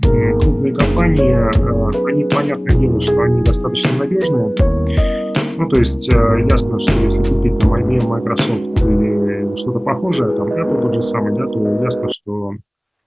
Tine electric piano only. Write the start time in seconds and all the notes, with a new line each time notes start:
0.03 F#3 A#3 B3 D#4 G#4
0.78 F#3 A#3 C#4 E4 G#4
1.55 F#3 B3 C#4 D#4
1.59 G#4
2.67 F#3 B3 D#4
2.73 E4 G#4
4.56 G3 B3
4.60 C#4 E4
4.65 A#4
6.10 G#3 B3 D#4 F#4
6.14 A#4
6.86 G#3 C#4 E4 F#4 A4
6.97 A#4
7.62 G#3 C#4 D#4 F#4 B4
8.73 G#3 D#4
8.77 E4 F#4 B4
10.13 E4 G#4
10.29 G#4 B4
10.51 B4 D#5
10.63 G#3 B3
10.67 D#4 F#4 A#4
11.65 B4 D#5
11.81 G#4 B4
12.03 D#4 F#4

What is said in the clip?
крупные компании, они, понятное дело, что они достаточно надежные, ну, то есть э, ясно, что если купить там IBM, Microsoft или что-то похожее, там Apple тот же самый, да, то ясно, что